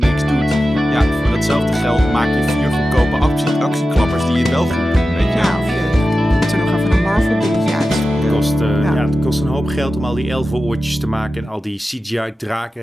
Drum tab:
CC |----------------|----------------|----------------|----------------|
HH |x---x---x---x---|x---x---x---x---|x---x---x---x---|x---x---x-------|
SD |----r-------r---|----r-------r---|-o--o-------o---|----o-------o-oo|
T2 |----------------|----------------|----------------|-------------o--|
BD |o-------o-o-----|o-------o-o-----|o-------o-o-----|o--o----o-o-----|

CC |x---------------|----------------|
HH |----------------|----------------|
SD |o---------------|----------------|
T2 |----------------|----------------|
BD |----------------|----------------|